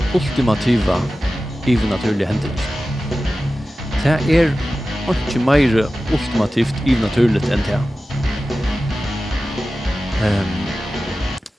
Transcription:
0.01 G#1 G#2, kick
0.15 C#1 C#2
0.27 B1 B2, kick
0.40 C#1 C#2, kick, open hi-hat
0.55 G#1 G#2
0.81 B1 B2, kick, snare
0.95 C#1 C#2, snare, open hi-hat
1.09 muted fingered electric bass stroke, muted distorted electric guitar stroke
1.22 F#1 F#2, kick
1.36 C#1 C#2
1.50 open hi-hat
1.63 C#1 C#2
1.77 B1 B2, kick
2.03 muted distorted electric guitar stroke, muted fingered electric bass stroke, snare, open hi-hat
2.31 C#1 C#2, snare
2.44 C#1 C#2, floor tom
2.57 C#1 C#2, kick, crash
2.86 C#1 C#2
2.99 C#1 C#2, snare
3.11 C#1 C#2, snare, open hi-hat
3.25 F#1 F#2, kick
3.39 C#1 C#2
3.66 open hi-hat
3.79 C#1 C#2
3.92 C#1 C#2, kick
4.06 C#1 C#2
4.20 C#1 C#2, snare, open hi-hat
4.33 G#1 G#2, kick
4.46 C#1 C#2
4.60 B1 B2, kick
4.73 C#1 C#2, kick, open hi-hat
4.86 G#1 G#2
5.13 B1 B2, kick
5.27 C#1 C#2, snare, open hi-hat
5.40 muted distorted electric guitar stroke, muted fingered electric bass stroke
5.54 F#1 F#2, kick
5.67 C#1 C#2
5.81 open hi-hat
5.94 C#1 C#2
6.07 B1 B2, kick
6.34 muted fingered electric bass stroke, muted distorted electric guitar stroke, snare, open hi-hat
6.61 C#1 C#2
6.75 C#1 C#2
6.88 C#1 C#2, kick, open hi-hat
7.15 C#1 C#2
7.28 C#1 C#2, snare
7.41 C#1 C#2, snare, open hi-hat
7.56 F#1 F#2, kick
7.69 C#1 C#2
7.96 open hi-hat
8.09 C#1 C#2
8.23 C#1 C#2, kick
8.36 C#1 C#2
8.50 C#1 C#2, snare, open hi-hat
8.64 G#1 G#2, kick
8.77 C#1 C#2
8.91 B1 B2, kick
9.04 G#1 G#2, kick, open hi-hat
9.31 C#1 C#2, kick
9.45 snare
9.57 snare, open hi-hat
9.85 F#1 F#2, kick
10.12 C#1 C#2, kick, open hi-hat
10.25 E1 E2
10.66 C#1 C#2, snare
10.92 E1 E2, snare
11.07 F#1 F#2, snare
11.19 C#1 C#2 G#2 C#3, kick, open hi-hat

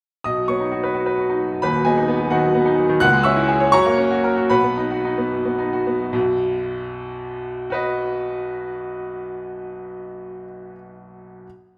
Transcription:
0.24 B1 D#5 D#6
0.37 F#3
0.48 B3 C#5 C#6
0.60 D#4
0.72 F#4
0.83 B4
0.94 F#4
1.06 B4
1.18 F#4
1.30 D#4
1.40 F#3
1.52 F#2
1.62 D#1 D#2 B4 B5
1.74 F#3
1.85 B3 G#4 D#5 G#5
1.97 D#4
2.08 B3
2.20 F#3
2.30 D#3 F#4 D#5 F#5
2.43 F#3
2.55 B3
2.66 D#4
2.77 F#3
2.89 D#3
3.00 C#2 F#5 F#6
3.13 G#3
3.23 C#4 E5 C#6 E6
3.37 E4
3.48 G#4
3.60 C#5
3.72 F#2 C#5 A#5 C#6
3.86 A#3
3.98 C#4
4.10 F#4
4.24 A#4
4.37 F#4
4.50 B1 B4 F#5 B5
4.64 B3
4.77 D#4
4.91 F#4
5.05 D#4
5.18 B3
5.31 F#2
5.45 B3
5.58 D#4
5.73 F#4
5.87 B3
6.00 F#2
6.13 B1 F#2
7.70 F#4 B4 D#5

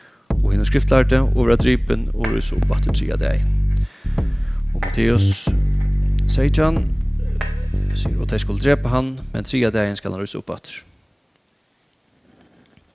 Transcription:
0.30 G1, kick
1.46 D1
1.60 kick
2.24 finger snap
2.57 G1
2.89 kick
4.04 D1
4.18 kick
4.83 finger snap
5.15 G2
5.47 G1, kick
6.63 D1
6.76 kick
7.41 finger snap
7.73 G1
8.05 kick
9.21 D1
9.34 kick
9.66 D2
9.85 D1
9.99 finger snap
10.31 G1

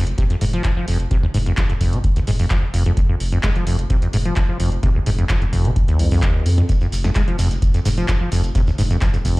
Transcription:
Already playing: F1
0.07 closed hi-hat
0.18 C3, kick, closed hi-hat
0.30 F2, closed hi-hat
0.41 F1 G#2, open hi-hat
0.53 F3, closed hi-hat
0.64 kick, clap, closed hi-hat
0.77 F3
0.88 F1 F2, open hi-hat
1.00 closed hi-hat
1.11 C3, kick, closed hi-hat
1.23 D#2
1.34 F1 G#2, open hi-hat
1.46 F2, closed hi-hat
1.57 F3, kick, clap, closed hi-hat
1.70 F1 F2, closed hi-hat
1.81 F1 F2, kick, open hi-hat
1.93 C3, closed hi-hat
2.04 kick, closed hi-hat
2.16 D#2, closed hi-hat
2.27 F1 G#2, open hi-hat
2.39 F2, open hi-hat
2.50 F3, kick, clap, closed hi-hat
2.74 F1 F2, open hi-hat
2.86 F2, closed hi-hat
2.97 F2, kick, closed hi-hat
3.09 F2
3.20 F1, open hi-hat
3.32 F2, closed hi-hat
3.43 G#3, kick, clap, closed hi-hat
3.56 F1 F3, closed hi-hat
3.67 F1 F2, open hi-hat
3.79 closed hi-hat
3.90 C3, kick, closed hi-hat
4.02 F2, closed hi-hat
4.13 F1 G#2, open hi-hat
4.25 F3, closed hi-hat
4.36 F3, kick, clap, closed hi-hat
4.49 F3
4.60 F1 F2, open hi-hat
4.72 closed hi-hat
4.83 C3, kick, closed hi-hat
4.95 D#2
5.06 F1 G#2, open hi-hat
5.18 F2, closed hi-hat
5.29 F3, kick, clap, closed hi-hat
5.42 F1 F2, closed hi-hat
5.53 F1 F2, kick, open hi-hat
5.65 C3, closed hi-hat
5.76 kick, closed hi-hat
5.88 D#2, closed hi-hat
5.99 C2 F2, open hi-hat
6.11 F2, open hi-hat
6.22 D#2, kick, clap, closed hi-hat
6.46 F2, open hi-hat
6.58 F2, closed hi-hat
6.69 F2, kick, closed hi-hat, shekere
6.81 F2, shekere
6.92 F1, open hi-hat, shekere
7.04 F2, snare, shekere
7.15 G#3, kick, clap, closed hi-hat, shekere
7.28 F1 F3, closed hi-hat
7.39 F1 F2, open hi-hat, shekere
7.51 closed hi-hat, shekere
7.62 kick, closed hi-hat, shekere
7.74 F2, closed hi-hat, shekere
7.85 F1 G#2, open hi-hat, shekere
7.97 F3, closed hi-hat, shekere
8.09 kick, clap, closed hi-hat, shekere
8.21 F3
8.32 F1 F2, open hi-hat, shekere
8.43 closed hi-hat, shekere
8.55 C3, kick, closed hi-hat, shekere
8.67 D#2, shekere
8.78 F1 G#2, open hi-hat, shekere
8.90 F2, closed hi-hat, shekere
9.02 F3, kick, clap, closed hi-hat, shekere
9.14 F1 F2, closed hi-hat, shekere
9.25 F1 F2, kick, open hi-hat, shekere

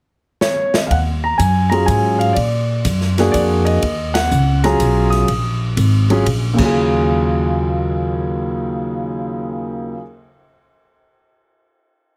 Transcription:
0.41 C#5, snare
0.74 D#5, snare
0.87 D#2 F5, kick, ride
0.91 F#5
1.24 A#5
1.38 F#2 G#5, kick, hi-hat pedal, ride
1.70 F#3 C#4 F4 G#4 A#5, ride
1.86 G#2 G#5, kick, hi-hat pedal, ride
2.19 F5, ride
2.33 A#2 D5, kick, ride
2.85 F#2, kick, hi-hat pedal, ride
3.01 snare
3.18 A#3 D4 F#4 G#4, snare, ride
3.32 F2 D5, kick, hi-hat pedal, ride
3.65 D#5, ride
3.82 D#2, kick, ride
4.14 F#5, snare, ride
4.31 C#2, hi-hat pedal
4.64 F#3 C#4 F4 G#4 A#5, snare, ride
4.80 B1, kick, hi-hat pedal, ride
5.10 D#6, snare, ride
5.28 A#1, kick, ride
5.77 G#1, kick, hi-hat pedal, ride
6.10 F#3 C#4 F4 G#4, ride
6.26 A#1, kick, ride
6.54 D#2 C#3
6.58 D#2 F#3 F4, kick, crash
6.65 G#4

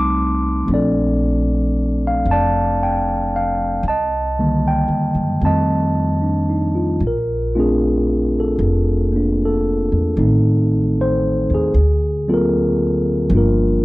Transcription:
Already playing: C2 G3 A3 C4 D#4 A5 C6 D6
0.66 A#1 F3 A3
0.70 C4 D4 D5
0.74 A4
2.07 F5
2.25 F1
2.31 D5 A5
2.83 G5
3.36 F5
3.83 C2
3.88 D#5 A5
4.39 D3 D#3 G3 A#3
4.68 G5
4.88 D#2
5.15 F#2
5.41 F2 D#3 G3 A3 C4 A5
5.46 D#5
6.22 D4
6.50 D#4
6.75 F4
7.00 A#1
7.07 A#4
7.55 A3 C4 D4 F4
7.60 G#4
8.40 A4
8.59 F1
9.12 A#3 D4
9.45 A4
9.92 E2
10.17 A1 D#3 A3 C4 D#4
11.01 C5
11.50 D#2
11.54 G#4
11.74 D2
12.28 F#3 A#3 C4 F4 A4
12.34 A#4
13.30 G1 F3 A#3 D4
13.35 F4 A#4

